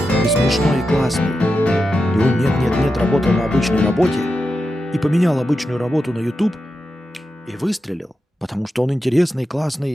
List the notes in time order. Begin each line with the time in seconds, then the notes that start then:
0.09 A1 C3 E3 A3 E4 F#4 C5
0.23 A1 D5
0.35 C2 C3 E3 A3 E4 F#4 B4
0.50 A3 E4 F#4
0.56 A4
0.61 B1 C3 E3 A3 E4 F#4
0.88 A1 E3 G3 C4 E4 A4
1.03 A1
1.14 E2 E3 G3 C4 E4 A4
1.40 A2 E3 G3 C4 E4 A4
1.55 C4 E4 A4
1.66 G2 E3 G3 C4 E4 A4
1.92 F#2 C3 E3 A3 E4 F#4
2.19 E2 C3 E3 A3 E4 F#4
2.45 D2 C3 E3 A3 E4 F#4
2.60 A3 E4 F#4
2.71 C2 C3 E3 A3 E4 F#4
2.98 B1 B2 F#3 A3 D#4 F#4
3.23 A1 B2 F#3 A3 D#4 F#4
3.51 B1 B2 F#3 A3 D#4 F#4
3.65 A3 D#4 F#4
3.76 D#2 B2 F#3 A3 D#4 F#4
4.02 E2 E3 B3 D4 G4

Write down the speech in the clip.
ты смешной и классный. И он нет-нет-нет работал на обычной работе и поменял обычную работу на YouTube и выстрелил, потому что он интересный, классный